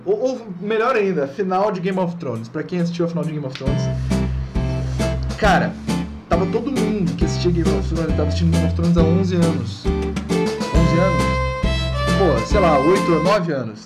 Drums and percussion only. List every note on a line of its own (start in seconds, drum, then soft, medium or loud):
1.91 closed hi-hat medium
2.35 closed hi-hat medium
2.79 closed hi-hat soft
3.23 closed hi-hat medium
3.67 brush sweep soft
3.67 kick soft
4.11 snare medium
4.11 hi-hat pedal medium
4.56 brush sweep soft
4.56 kick soft
5.00 snare medium
5.00 hi-hat pedal soft
5.29 snare soft
5.44 brush sweep soft
5.44 kick soft
5.88 snare medium
5.88 hi-hat pedal medium
6.33 brush sweep soft
6.33 kick soft
6.76 snare medium
6.76 hi-hat pedal medium
7.06 snare soft
7.21 brush sweep soft
7.21 kick soft
7.65 snare medium
7.65 hi-hat pedal medium
7.95 snare soft
8.09 brush sweep soft
8.09 kick soft
8.54 snare soft
8.54 hi-hat pedal medium
8.83 snare soft
8.97 brush sweep soft
8.97 kick soft
9.42 snare medium
9.42 hi-hat pedal medium
9.87 high tom soft
10.02 high tom soft
10.16 high tom medium
10.31 snare medium
10.31 hi-hat pedal medium
10.46 snare medium
10.60 snare medium
10.75 brush sweep soft
10.75 kick medium
10.75 crash medium
11.19 snare medium
11.19 hi-hat pedal medium
11.63 brush sweep soft
11.63 kick soft
12.08 snare medium
12.08 hi-hat pedal medium
12.36 snare soft
12.51 brush sweep soft
12.51 kick soft
12.95 snare medium
12.95 hi-hat pedal medium
13.25 snare medium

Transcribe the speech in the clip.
Ou, ou melhor ainda, final de Game of Thrones. Pra quem assistiu a final de Game of Thrones. Cara, tava todo mundo que assistia Game of Thrones, tava assistindo Game of Thrones há 11 anos. 11 anos? Pô, sei lá, 8, 9 anos.